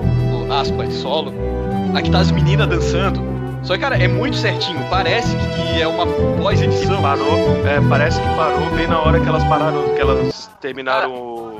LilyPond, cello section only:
\new Staff \with { instrumentName = "Cello section" } { \clef bass \time 2/4 \key e \minor \tempo 4 = 94 e,4 e,4 | b,8 g16 fis16 e8 d8 | c4. r8 | b,16 b,16 b,16 b,16 r16 b,16 b,16 b,16 |
e,16 e,16 e,16 e,16 r16 e,16 e,16 e,16 | g,16 g,16 g,16 g,16 r16 fis,16 fis,16 fis,16 | e,16 e,16 e,16 e,16 r16 e,16 e,16 e,16 | d16 d16 d16 d16 r16 c16 c16 c16 | }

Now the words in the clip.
o aspas, solo. Aí que tá as meninas dançando. Só que, cara, é muito certinho. Parece que é uma pós-edição. Parou. aí, sabe? É, parece que parou bem na hora que elas pararam, que elas terminaram o.